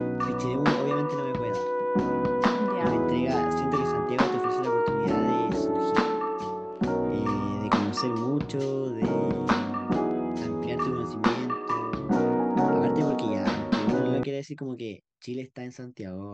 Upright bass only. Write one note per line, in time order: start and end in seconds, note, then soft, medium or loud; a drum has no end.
0.00 0.54 B1 loud
1.35 1.51 A#1 medium
1.80 muted upright bass stroke soft
1.99 2.37 C#2 medium
2.87 4.01 E2 loud
4.88 5.04 C#2 medium
5.08 5.30 D2 loud
5.34 muted upright bass stroke soft
5.52 5.90 E2 medium
6.40 6.62 F#2 medium
6.84 7.60 B1 loud
8.41 8.57 A#1 medium
8.86 muted upright bass stroke soft
9.05 9.43 C#2 medium
9.93 11.07 E2 medium
11.94 12.10 C#2 medium
12.13 12.35 B1 medium
12.38 muted upright bass stroke soft
12.57 12.95 C#2 medium
13.45 13.67 D#2 medium
13.89 14.23 B1 loud